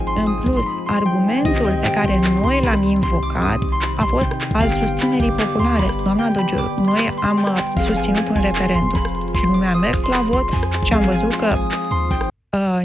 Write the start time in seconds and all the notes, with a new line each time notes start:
Already playing: G#1 F3 G#3 C4 D#4 F4 G#4 C5 G#5
0.00 closed hi-hat
0.07 C6, closed hi-hat
0.26 D#6, closed hi-hat
0.46 G#1, kick, closed hi-hat
0.53 C6, closed hi-hat
0.60 closed hi-hat
0.66 B5
0.86 C6
1.06 G5
1.25 G#5
1.43 C2 C3 D#3 C4 D#4 G4 D#5, kick, closed hi-hat, crash
1.48 G4
1.55 clap
1.65 D#2 G5, closed hi-hat
1.75 C2
1.84 G5, clap, closed hi-hat
2.04 C2 G5 C6, kick, closed hi-hat
2.09 closed hi-hat
2.14 closed hi-hat
2.19 closed hi-hat
2.24 clap, closed hi-hat
2.31 closed hi-hat
2.37 closed hi-hat
2.44 C2 C6, closed hi-hat
2.63 C2 B5, kick, closed hi-hat
2.70 cross-stick, closed hi-hat
2.77 closed hi-hat
2.83 closed hi-hat
2.90 closed hi-hat
2.96 closed hi-hat
3.03 C2 C6, kick, closed hi-hat
3.10 closed hi-hat
3.16 closed hi-hat
3.23 D6, closed hi-hat
3.42 D#6, closed hi-hat
3.62 C2, kick, closed hi-hat
3.69 C6, closed hi-hat
3.75 closed hi-hat
3.82 B5, clap, closed hi-hat
3.87 closed hi-hat
3.92 B1, closed hi-hat
3.97 closed hi-hat
4.01 C2 C6, kick, closed hi-hat
4.21 C3 G5, kick, closed hi-hat
4.31 cross-stick
4.41 clap, open hi-hat
4.51 C2, kick
4.59 G1 D3 G3 B3 G4 B4 D5 F5 G5, kick, closed hi-hat
4.64 G4
4.71 clap
4.80 G5, closed hi-hat
5.00 B5, clap, closed hi-hat
5.20 G1 G5 D6, kick, closed hi-hat
5.25 closed hi-hat
5.30 closed hi-hat
5.35 closed hi-hat
5.40 clap, closed hi-hat
5.46 closed hi-hat
5.53 closed hi-hat
5.59 D2 C6, closed hi-hat
5.79 G1 B5, kick, closed hi-hat
5.86 cross-stick, closed hi-hat
5.92 closed hi-hat
5.99 closed hi-hat
6.06 closed hi-hat
6.12 closed hi-hat
6.19 G5, closed hi-hat
6.25 closed hi-hat
6.32 closed hi-hat
6.38 B5, closed hi-hat
6.58 D6, closed hi-hat
6.78 closed hi-hat
6.85 C6, closed hi-hat
6.91 closed hi-hat
6.97 B5, clap, closed hi-hat
7.03 closed hi-hat
7.08 closed hi-hat
7.13 closed hi-hat
7.17 C6, closed hi-hat
7.24 closed hi-hat
7.31 closed hi-hat
7.37 G5, closed hi-hat
7.47 cross-stick
7.57 G5, clap, closed hi-hat, open hi-hat
7.62 closed hi-hat
7.67 closed hi-hat
7.72 F3, closed hi-hat
7.76 F1 F3 C4 F4 G#4 C5 F5, kick, closed hi-hat
7.87 clap
7.96 G#1 G#5, closed hi-hat
8.06 F1
8.16 G#5, clap, closed hi-hat
8.36 F1 G#5 C6, kick, closed hi-hat
8.41 closed hi-hat
8.46 closed hi-hat
8.51 closed hi-hat
8.56 clap, closed hi-hat
8.62 closed hi-hat
8.69 closed hi-hat
8.75 F1 C6, closed hi-hat
8.95 F1 B5, kick, closed hi-hat
9.02 cross-stick, closed hi-hat
9.08 closed hi-hat
9.15 closed hi-hat
9.21 closed hi-hat
9.28 closed hi-hat
9.35 F1 C6, kick, closed hi-hat
9.41 closed hi-hat
9.48 closed hi-hat
9.54 D6, closed hi-hat
9.74 D#6, closed hi-hat
9.94 F1, kick, closed hi-hat
10.00 C6, closed hi-hat
10.07 closed hi-hat
10.13 B5, clap, closed hi-hat
10.18 closed hi-hat
10.23 D#1, closed hi-hat
10.28 closed hi-hat
10.33 F1 C6, kick, closed hi-hat
10.53 F2 G#5, kick, closed hi-hat
10.63 cross-stick
10.73 clap, open hi-hat
10.83 F1, kick
10.90 G#1 F3 G#3 C4 D#4 F4 F5 G#5, kick, closed hi-hat
10.95 G#4
11.02 clap
11.12 G#5, closed hi-hat
11.32 C6, clap, closed hi-hat
11.52 G#1 G#5 D#6, kick, closed hi-hat
11.57 closed hi-hat
11.62 closed hi-hat
11.66 closed hi-hat
11.71 clap, closed hi-hat
11.78 closed hi-hat
11.85 closed hi-hat
11.91 D#2 C6, closed hi-hat
12.11 G#1 G5, kick, closed hi-hat
12.18 cross-stick, closed hi-hat
12.24 closed hi-hat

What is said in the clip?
În plus, argumentul pe care noi l-am invocat a fost al susținerii populare. Doamna Dogiu, noi am uh, susținut un referendum și lumea a mers la vot și am văzut că uh,